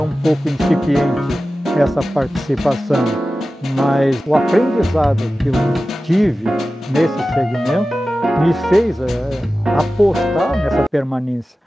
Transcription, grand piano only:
0.59 0.80 G#3 medium
0.59 0.80 A#3 soft
0.59 0.80 C4 soft
0.59 0.80 C#4 soft
0.59 0.81 F4 medium
0.94 1.15 G3 medium
0.94 1.15 A#3 soft
0.94 1.15 C#4 medium
0.94 1.15 D#4 medium
0.94 1.16 F4 medium
1.65 1.86 G3 medium
1.65 1.86 A#3 soft
1.65 1.86 C#4 soft
1.65 1.86 D#4 soft
1.65 1.87 F4 medium
2.93 3.39 F3 medium
2.93 3.39 A3 medium
2.93 3.39 B3 medium
2.93 3.39 C#4 medium
2.93 3.39 E4 medium
3.77 3.97 F3 medium
3.77 3.97 A3 soft
3.77 3.98 B3 soft
3.77 3.98 C#4 soft
3.77 3.98 E4 medium
4.34 4.80 F#3 medium
4.34 4.80 G#3 medium
4.34 4.80 A#3 medium
4.34 4.80 C#4 medium
4.34 4.81 F4 medium
5.53 5.73 F#3 soft
5.53 5.74 A3 soft
5.53 5.74 B3 soft
5.53 5.74 D#4 medium
5.53 5.74 F4 medium
6.46 6.57 G#3 medium
6.46 6.58 C4 medium
6.46 6.58 C#4 medium
6.46 6.58 F4 medium
6.94 7.15 G#3 medium
6.94 7.15 C4 soft
6.94 7.15 C#4 soft
6.94 7.16 G#4 medium
6.94 7.18 G#5 medium
7.19 7.30 F#5 medium
7.32 7.53 F5 medium
7.54 7.66 D#5 medium
7.69 7.89 D5 medium
7.91 8.02 B4 medium
8.07 8.26 A#4 medium
8.22 8.69 F#3 medium
8.22 8.69 A#3 medium
8.22 8.69 C#4 medium
8.22 8.35 F4 medium
8.27 8.38 G#4 medium
8.36 8.38 F4 soft
8.41 8.61 F#4 medium
8.63 8.70 A#4 medium
9.65 9.77 F#3 medium
9.65 9.77 A#3 medium
9.65 9.78 C4 medium
9.65 9.78 F4 medium
10.13 10.34 F#3 medium
10.13 10.34 A#3 medium
10.13 10.35 C4 soft
10.13 10.35 F4 medium
10.13 10.17 B4 soft
10.18 10.38 C5 medium
10.39 10.51 C#5 medium
10.53 10.74 D#5 medium
10.71 10.83 G#3 medium
10.71 10.84 C4 medium
10.71 10.84 D#4 medium
10.71 10.84 F4 medium
10.76 10.87 G#4 medium

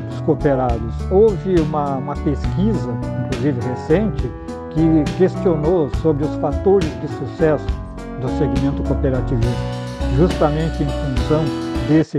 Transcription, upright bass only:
0.00 0.28 E2 medium
0.39 0.63 A1 medium
0.70 1.16 D2 medium
1.28 1.51 A1 medium
1.57 2.04 A1 medium
2.15 2.38 D2 medium
2.45 2.91 B1 medium
3.02 3.25 F#2 medium
3.30 3.77 F#2 medium
3.89 4.13 B1 medium
4.19 4.65 E2 medium
4.77 5.00 B1 medium
5.06 5.53 B1 medium
5.64 5.87 E2 medium
5.94 6.41 A1 medium
6.52 6.75 E2 medium
6.81 7.28 E2 medium
7.39 7.63 G1 medium
7.69 8.15 F#1 medium
8.26 8.50 C#2 medium
8.56 9.03 C#2 medium
9.14 9.37 F#1 medium
9.43 9.89 B1 medium
10.00 10.24 B1 medium
10.29 11.00 B1 medium
11.17 11.64 E2 medium
11.75 11.98 E2 loud

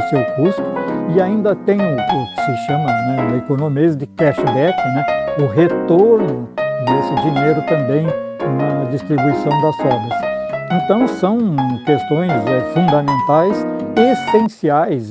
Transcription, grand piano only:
0.00 0.14 F5 medium
0.15 0.44 D#5 medium
0.45 0.77 C#5 medium
0.57 0.86 F3 medium
0.57 0.86 G#3 medium
0.57 0.88 C4 medium
0.57 0.88 C#4 medium
0.76 1.33 B4 medium
0.87 1.71 F3 medium
0.87 1.71 G#3 medium
0.87 1.71 B3 medium
0.87 1.72 D#4 medium
1.79 1.96 D#5 medium
1.98 2.08 F#5 medium
2.09 2.37 G#5 loud
2.38 2.69 F5 medium
2.69 2.88 F#5 medium
2.88 3.19 F5 loud
3.18 3.28 G#3 medium
3.18 3.28 B3 medium
3.18 3.28 D#4 medium
3.18 3.28 E4 medium
3.18 3.74 E5 medium
4.19 4.50 E5 medium
4.37 4.48 G#3 medium
4.37 4.48 C#4 medium
4.37 4.48 D#4 medium
4.37 4.48 F#4 medium
4.47 4.67 G#5 loud
4.67 4.78 F#5 medium
4.78 4.96 F5 medium
4.97 5.09 F5 medium
5.08 5.26 D#5 medium
5.27 5.38 C#5 medium
5.39 5.59 C#5 medium
5.58 6.14 C5 medium
5.70 6.15 A#3 medium
5.70 6.15 C4 medium
5.70 6.15 D#4 medium
5.70 6.15 F#4 medium
6.19 6.28 A3 medium
6.19 6.29 C#4 medium
6.19 6.29 D#4 medium
6.19 6.29 F#4 medium
6.58 6.86 D#5 medium
6.87 7.73 G#3 medium
6.87 7.73 C4 medium
6.87 7.73 C#4 medium
6.87 7.73 F4 medium
6.87 7.16 A#5 loud
7.17 7.38 G#5 medium
7.36 7.68 F5 loud
7.68 7.96 D#5 medium
8.04 8.09 C5 medium
8.04 8.38 C#5 medium
8.40 8.85 G#3 medium
8.40 8.85 A#3 medium
8.40 8.85 C4 medium
8.40 8.85 F4 medium
8.40 8.45 C#5 medium
8.59 9.15 D#5 medium
9.18 9.46 F5 medium
9.31 9.47 G#3 medium
9.31 9.47 C4 soft
9.31 9.47 D#4 medium
9.31 9.47 F4 medium
9.51 9.88 A#5 loud
9.79 9.89 G#3 medium
9.79 9.89 C4 medium
9.79 9.89 D#4 medium
9.79 9.89 G#4 medium
9.91 10.10 G#5 medium
10.11 10.15 F5 medium
10.23 10.49 D#5 medium
10.53 10.71 E5 medium
10.70 11.25 F#5 medium
11.00 11.09 G#3 medium
11.00 11.09 A#3 medium
11.00 11.09 C#4 medium
11.00 11.10 E4 medium
11.58 11.86 G#5 medium
11.87 12.30 F#5 medium
12.29 12.75 F3 soft
12.29 12.75 A#3 soft
12.29 12.75 C#4 soft
12.29 12.75 D#4 medium
12.29 12.34 F5 medium
12.47 12.75 D#5 medium
12.76 12.89 F#5 medium
12.88 12.93 G#5 loud
13.08 13.46 B5 medium
13.50 13.95 F3 medium
13.50 13.95 A#3 medium
13.50 13.95 B3 medium
13.50 13.95 D#4 medium
13.97 14.28 F#5 loud
14.27 14.46 A#5 loud

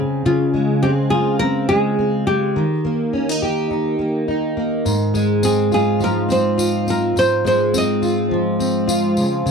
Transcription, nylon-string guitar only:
0.26 0.85 F4 medium
0.83 0.90 G4 medium
1.10 1.39 G#4 medium
1.39 1.67 A#4 loud
1.69 2.26 G#4 medium
2.27 4.24 G4 medium
5.45 5.73 G#4 medium
5.74 6.03 G#4 medium
6.04 6.29 A#4 medium
6.32 6.90 C5 medium
6.90 7.15 A#4 medium
7.19 7.46 C5 medium
7.47 7.75 C5 medium
7.78 9.15 D#5 medium

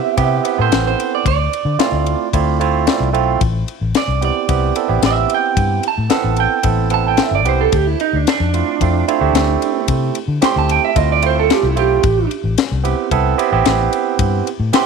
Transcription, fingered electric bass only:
0.18 0.39 C3 medium
0.59 0.69 A2 medium
0.72 0.93 A1 loud
1.25 1.47 D2 loud
1.65 1.76 D3 medium
1.78 muted fingered electric bass stroke soft
1.92 2.14 D2 medium
2.34 2.87 D2 loud
3.00 3.14 C2 medium
3.14 3.35 B1 medium
3.41 3.63 A1 loud
3.81 3.92 A1 medium
4.08 4.29 C2 medium
4.49 4.70 C2 medium
4.89 5.00 A1 medium
5.02 5.24 A1 loud
5.57 5.78 G2 medium
5.98 6.08 A2 medium
6.11 muted fingered electric bass stroke soft
6.24 6.46 A1 medium
6.65 7.18 A1 medium
7.31 7.45 G1 medium
7.45 7.66 C2 medium
7.72 7.94 D2 loud
8.13 8.24 D2 medium
8.40 8.61 F2 medium
8.81 9.02 F2 medium
9.21 9.32 D2 medium
9.33 9.55 D2 loud
9.88 10.10 C3 loud
10.28 10.39 D3 medium
10.42 muted fingered electric bass stroke soft
10.56 10.77 D2 loud
10.96 11.49 D2 loud
11.63 11.76 C2 medium
11.76 11.98 B1 medium
12.04 12.25 A1 loud
12.44 12.55 A1 medium
12.72 12.93 C2 medium
13.11 13.33 C2 medium
13.52 13.63 A1 loud
13.66 13.87 A1 loud
14.19 14.40 G2 loud
14.60 14.70 A2 medium
14.73 muted fingered electric bass stroke soft

